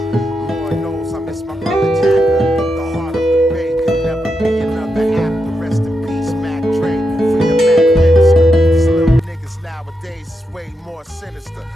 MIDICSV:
0, 0, Header, 1, 3, 480
1, 0, Start_track
1, 0, Tempo, 558140
1, 1088, Time_signature, 4, 2, 24, 8
1, 7907, End_track
2, 0, Start_track
2, 0, Title_t, "Steel-string acoustic guitar"
2, 0, Program_c, 0, 25
2, 0, Note_on_c, 0, 52, 64
2, 0, Note_on_c, 0, 64, 43
2, 0, Note_on_c, 0, 68, 49
2, 88, Note_off_c, 0, 52, 0
2, 112, Note_on_c, 0, 47, 73
2, 116, Note_off_c, 0, 68, 0
2, 120, Note_on_c, 0, 68, 50
2, 417, Note_off_c, 0, 64, 0
2, 420, Note_on_c, 0, 64, 50
2, 562, Note_off_c, 0, 47, 0
2, 611, Note_on_c, 0, 52, 72
2, 1052, Note_off_c, 0, 52, 0
2, 1061, Note_off_c, 0, 68, 0
2, 1096, Note_on_c, 0, 40, 76
2, 1389, Note_on_c, 0, 71, 53
2, 1426, Note_on_c, 0, 67, 91
2, 1534, Note_off_c, 0, 40, 0
2, 1566, Note_on_c, 0, 52, 57
2, 1733, Note_off_c, 0, 67, 0
2, 1743, Note_on_c, 0, 67, 83
2, 1863, Note_off_c, 0, 64, 0
2, 1866, Note_on_c, 0, 64, 49
2, 2009, Note_off_c, 0, 52, 0
2, 2060, Note_on_c, 0, 47, 67
2, 2061, Note_off_c, 0, 64, 0
2, 2065, Note_on_c, 0, 64, 51
2, 2213, Note_off_c, 0, 71, 0
2, 2216, Note_off_c, 0, 67, 0
2, 2220, Note_on_c, 0, 74, 77
2, 2497, Note_off_c, 0, 47, 0
2, 2528, Note_on_c, 0, 52, 68
2, 2694, Note_off_c, 0, 74, 0
2, 2699, Note_on_c, 0, 71, 81
2, 2970, Note_off_c, 0, 52, 0
2, 3012, Note_on_c, 0, 40, 72
2, 3331, Note_off_c, 0, 71, 0
2, 3335, Note_on_c, 0, 76, 85
2, 3453, Note_off_c, 0, 40, 0
2, 3476, Note_on_c, 0, 52, 60
2, 3644, Note_off_c, 0, 76, 0
2, 3654, Note_on_c, 0, 76, 81
2, 3776, Note_off_c, 0, 64, 0
2, 3779, Note_on_c, 0, 57, 44
2, 3811, Note_off_c, 0, 76, 0
2, 3825, Note_on_c, 0, 76, 78
2, 3925, Note_off_c, 0, 52, 0
2, 3958, Note_on_c, 0, 40, 66
2, 3964, Note_on_c, 0, 61, 47
2, 4250, Note_off_c, 0, 57, 0
2, 4260, Note_on_c, 0, 57, 43
2, 4406, Note_off_c, 0, 40, 0
2, 4447, Note_on_c, 0, 52, 70
2, 4890, Note_off_c, 0, 52, 0
2, 4913, Note_on_c, 0, 45, 80
2, 5216, Note_off_c, 0, 61, 0
2, 5226, Note_on_c, 0, 61, 52
2, 5363, Note_off_c, 0, 45, 0
2, 5397, Note_on_c, 0, 52, 56
2, 5689, Note_off_c, 0, 57, 0
2, 5700, Note_on_c, 0, 57, 43
2, 5737, Note_off_c, 0, 76, 0
2, 5845, Note_off_c, 0, 52, 0
2, 5865, Note_off_c, 0, 61, 0
2, 5870, Note_on_c, 0, 52, 62
2, 5875, Note_on_c, 0, 61, 52
2, 6170, Note_off_c, 0, 57, 0
2, 6181, Note_on_c, 0, 57, 49
2, 6322, Note_off_c, 0, 52, 0
2, 6362, Note_on_c, 0, 52, 72
2, 6373, Note_on_c, 0, 71, 100
2, 6525, Note_off_c, 0, 61, 0
2, 6525, Note_on_c, 0, 69, 79
2, 6681, Note_off_c, 0, 57, 0
2, 6685, Note_on_c, 0, 64, 88
2, 6808, Note_off_c, 0, 52, 0
2, 6840, Note_off_c, 0, 71, 0
2, 6847, Note_off_c, 0, 64, 0
2, 6847, Note_off_c, 0, 69, 0
2, 6851, Note_on_c, 0, 40, 76
2, 6852, Note_on_c, 0, 71, 87
2, 6861, Note_on_c, 0, 52, 54
2, 6871, Note_on_c, 0, 64, 54
2, 7011, Note_off_c, 0, 64, 0
2, 7014, Note_on_c, 0, 67, 84
2, 7147, Note_off_c, 0, 52, 0
2, 7151, Note_on_c, 0, 52, 47
2, 7171, Note_off_c, 0, 67, 0
2, 7188, Note_on_c, 0, 64, 91
2, 7292, Note_off_c, 0, 40, 0
2, 7325, Note_off_c, 0, 64, 0
2, 7327, Note_off_c, 0, 52, 0
2, 7330, Note_on_c, 0, 52, 67
2, 7335, Note_on_c, 0, 64, 102
2, 7490, Note_off_c, 0, 71, 0
2, 7617, Note_off_c, 0, 52, 0
2, 7627, Note_on_c, 0, 52, 45
2, 7800, Note_on_c, 0, 47, 70
2, 7802, Note_off_c, 0, 52, 0
2, 7805, Note_on_c, 0, 52, 46
2, 7907, Note_off_c, 0, 47, 0
2, 7907, Note_off_c, 0, 52, 0
2, 7907, Note_off_c, 0, 64, 0
2, 7907, End_track
3, 0, Start_track
3, 0, Title_t, "Upright bass"
3, 0, Program_c, 1, 32
3, 6839, Note_on_c, 1, 40, 80
3, 7633, Note_off_c, 1, 40, 0
3, 7804, Note_on_c, 1, 35, 81
3, 7907, Note_off_c, 1, 35, 0
3, 7907, End_track
0, 0, End_of_file